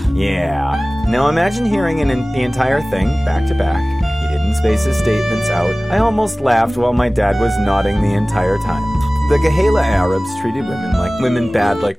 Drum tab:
BD |o--o--o--o--|o--o--o--o--|o--o--o--o--|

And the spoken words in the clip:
Yeah. Now imagine hearing an, the entire thing back to back. He didn't space his statements out. I almost laughed while my dad was nodding the entire time. The Gahela Arabs treated women like women bad like